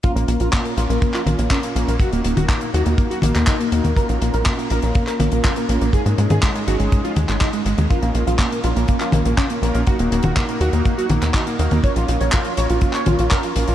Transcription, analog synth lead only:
\new Staff \with { instrumentName = "Analog synth lead" } { \time 4/4 \key bes \minor \tempo 4 = 122 f'16 bes16 bes16 f'16 bes16 bes16 f'16 bes16 bes16 f'16 bes16 bes16 des'16 bes16 bes16 bes16 | ges'16 bes16 bes16 ges'16 bes16 bes16 ges'16 bes16 bes16 ges'16 bes16 bes16 ees'16 bes16 bes16 bes16 | bes'16 bes16 bes16 bes'16 bes16 bes16 bes'16 bes16 bes16 bes'16 bes16 bes16 f'16 bes16 bes16 bes16 | aes'16 aes16 aes16 aes'16 aes16 aes16 ges'16 aes16 aes16 f'16 aes16 aes16 ees'16 aes16 aes16 aes16 |
f'16 bes16 bes16 f'16 bes16 bes16 f'16 bes16 bes16 f'16 bes16 bes16 des'16 bes16 bes16 bes16 | ges'16 bes16 bes16 ges'16 bes16 bes16 ges'16 bes16 bes16 ges'16 bes16 bes16 ees'16 bes16 bes16 bes16 | des''16 f'16 f'16 des''16 f'16 f'16 des''16 f'16 f'16 des''16 f'16 f'16 bes'16 f'16 f'16 f'16 | }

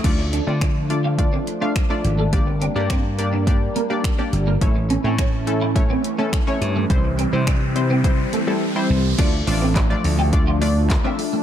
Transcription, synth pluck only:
\new Staff \with { instrumentName = "Synth pluck" } { \time 4/4 \key d \minor \tempo 4 = 105 <a d' f' d''>8 r16 <a d' f' d''>8 r16 <a d' f' d''>16 r16 <a d' f' d''>8 r16 <a d' f' f''>16 r16 <a d' f' d''>8 r16 | <bes d' g' d''>8 r16 <bes d' g' d''>8 r16 <bes d' g' d''>16 r16 <bes d' g' d''>8 r16 <bes d' g' d''>16 r16 <bes d' g' d''>8 r16 | <a cis' e' cis''>8 r16 <a cis' e' cis''>8 r16 <a cis' e' a'>16 r16 <a cis' e' cis''>8 r16 <a cis' e' a'>16 r16 <a cis' e' cis''>8 r16 | <g c' e' c''>8 r16 <g c' e' c''>8 r16 <g c' e' c''>16 r16 <g c' e' c''>8 r16 <g c' e' a'>16 r16 <g c' e' c''>8 r16 |
<a d' f' d''>16 r16 <a d' f' d''>8 r16 <a d' f' d''>8 r16 <a d' f' d''>16 r16 <a d' f' d''>8 r16 <a d' f' e''>8 r16 | }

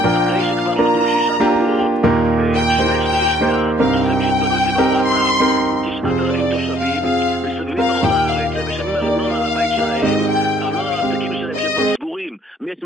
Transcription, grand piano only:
<<
  \new Staff \with { instrumentName = "Grand piano" } { \time 4/4 \key f \dorian \tempo 4 = 120 << { r2. bes''8 g''8 | r1 | r1 | r1 |
r1 | r1 | } \\ { <bes d' f' bes'>4~ <bes d' f' bes'>16 r16 <bes d' f' bes'>4 r16 <bes d' f' g'>4 r16 | <bes ees' g' bes'>4~ <bes ees' g' bes'>16 r16 <bes ees' g' c''>4 r16 <bes ees' g' c''>8. <c' ees' g' bes'>8~ | <c' ees' g' bes'>4~ <c' ees' g' bes'>16 r16 <c' ees' g' bes'>4 r16 <c' ees' g' bes'>4 r16 | <c' f' aes'>4.~ <c' f' aes'>16 r16 <c' f' aes'>4~ <c' f' aes'>16 r16 <c' f' bes'>8 |
<bes ees' g'>4.~ <bes ees' g'>16 r16 <bes ees' g'>4~ <bes ees' g'>16 r16 <bes ees' g'>8 | <aes c' g'>4.~ <aes c' g'>16 r16 <aes c' g'>4~ <aes c' g'>16 r16 <aes c' aes'>8 | } >> }
  \new Staff \with { instrumentName = "Grand piano" } { \clef bass \time 4/4 \key f \dorian <bes, f>1 | <ees, bes,>2.~ <ees, bes,>8 <c, g,>8~ | <c, g,>2.~ <c, g,>8 r8 | <f, c>1 |
<ees, bes,>1 | <aes, ees>1 | }
>>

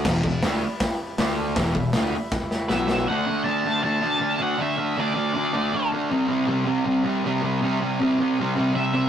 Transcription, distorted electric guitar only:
\new Staff \with { instrumentName = "Distorted electric guitar" } { \clef bass \time 4/4 \key d \mixolydian \tempo 4 = 159 <e, b, e>8 <e, b,>8 <d a d'>8 r4. <d a d'>4 | <e, b, e>8 <e, b,>8 <d a d'>8 r4. <b, fis b>4 | <d a d'>8 <a d'>8 <d a d'>8 <d a d'>8 <d a d'>8 <d a d'>8 <d a d'>8 <a d'>8 | <d a d'>8 <a d'>8 <d a d'>8 <d a d'>8 <d a d'>8 <d a d'>8 <d a d'>8 <a d'>8 |
<c g c'>8 <g c'>8 <c g c'>8 <c g c'>8 <c g c'>8 <c g c'>8 <c g c'>8 <g c'>8 | <c g c'>8 <g c'>8 <c g c'>8 <c g c'>8 <c g c'>8 <c g c'>8 <c g c'>8 <g c'>8 | }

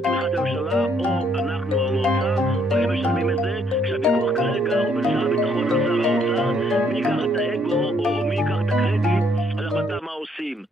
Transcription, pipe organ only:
\new Staff \with { instrumentName = "Pipe organ" } { \clef bass \time 6/4 \key g \phrygian \tempo 4 = 180 c'8 r8 c8 r8 bes8 r8 f8 r2 r8 | c'8 r8 c8 r8 bes8 r8 f8 r2 r8 | bes8 r8 c8 r8 aes8 r8 ees8 r4. d8 r8 | bes8 r8 c8 r8 aes8 r8 ees8 r4. d8 r8 |
d'8 r8 d8 r8 ces'8 r8 f8 r4. ees8 r8 | }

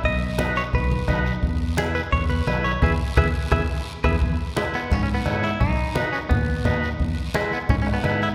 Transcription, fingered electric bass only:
\new Staff \with { instrumentName = "Fingered electric bass" } { \clef bass \time 4/4 \key e \major \tempo 4 = 172 b,,2 b,,4 b,,4 | e,2 e,4 b,,4 | e,8 r8 e,8 r8 e,8 r4 e,8 | e,8 r4. gis,4 gis,4 |
b,,8 r4. dis,4 dis,4 | e,8 r4. gis,4 gis,4 | }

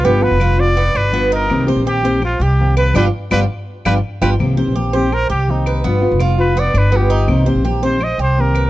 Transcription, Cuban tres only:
\new Staff \with { instrumentName = "Cuban tres" } { \time 4/4 \key c \minor \tempo 4 = 166 b4 f'4 b8 d'8 b8 ees'8~ | ees'8 c''8 g'8 c''4 g'4 b'8 | <d' f' g'>8 r8 <d' f' g'>8 r4 <d' f' g'>8 r8 <d' f' g'>8 | r8 c''8 g'8 c''4 g'4 b'8 |
b4 f'4 b8 d'8 b8 ees'8~ | ees'8 c''8 g'8 c''4 g'4 b'8 | }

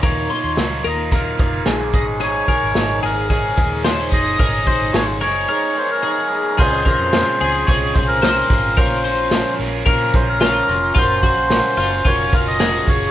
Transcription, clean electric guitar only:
\new Staff \with { instrumentName = "Clean electric guitar" } { \time 4/4 \key des \major \tempo 4 = 110 bes'8 c'''4 bes'8 bes'4 aes'4 | aes'8 bes'4 aes'8 aes'4 c''4 | bes'8 c''4 bes'8 bes'4 aes'4 | aes'8 bes'4 aes'8 aes'4 c''4 |
bes'8 c''4 bes'8 bes'4 f'4 | f'8 ges'4 f'8 f'4 aes'4 | }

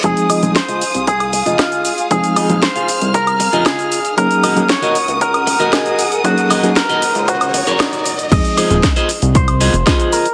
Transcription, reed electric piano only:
\new Staff \with { instrumentName = "Reed electric piano" } { \time 4/4 \key f \phrygian \tempo 4 = 116 <f aes c' ees' aes'>8. <f aes c' ees' aes'>16 r2. | <f aes c' ees' aes'>8. <f aes c' ees' aes'>16 r2. | <ges bes des' ees' aes'>8. <ges bes des' ees' aes'>16 r2. | <ges bes des' ees' aes'>8. <ges bes des' ees' aes'>16 r2. |
<f aes c' ees' aes'>8. <f aes c' ees' aes'>16 r2. | }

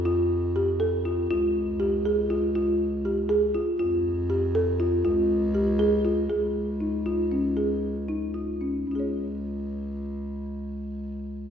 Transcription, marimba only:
\new Staff \with { instrumentName = "Marimba" } { \time 5/8 \key des \lydian \tempo 4 = 120 f'4 g'8 a'8 f'8 | f'4 g'8 aes'8 f'8 | f'4 g'8 aes'8 f'8 | f'4 g'8 a'8 f'8 |
f'4 g'8 aes'8 f'8 | aes'4 ees'8 f'8 des'8 | aes'4 ees'8 f'8 des'8 | <des' f' aes' des''>2~ <des' f' aes' des''>8~ |
<des' f' aes' des''>2~ <des' f' aes' des''>8 | }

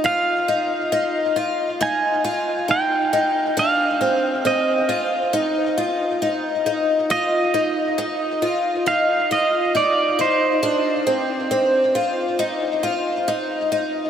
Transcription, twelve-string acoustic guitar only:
\new Staff \with { instrumentName = "Twelve-string acoustic guitar" } { \time 4/4 \key ees \major \tempo 4 = 68 f'8 ees'8 ees'8 f'8 ees'8 f'8 ees'8 ees'8 | d'8 c'8 c'8 f'8 ees'8 f'8 ees'8 ees'8 | f'8 ees'8 ees'8 f'8 ees'8 f'8 ees'8 ees'8 | d'8 c'8 c'8 f'8 ees'8 f'8 ees'8 ees'8 | }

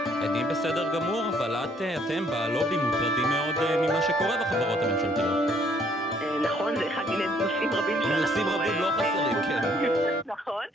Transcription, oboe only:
\new Staff \with { instrumentName = "Oboe" } { \time 4/4 \key e \phrygian \tempo 4 = 94 e''2. r8 d''8 | d''4. f''8 a''8 g''8 f''4 | e''8 d''4. r4. c''8 | c''4. e''8 a''8 g''8 f''4 | }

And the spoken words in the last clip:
אני בסדר גמור, אבל את, אה, אתם בלובי מוטרדים מאוד ממה שקורה בחברות הממשלתיות. אה, נכון, זה אחד מיני נושאים רבים שאנחנו... נושאים רבים לא אה, חסרים, כן. נכון.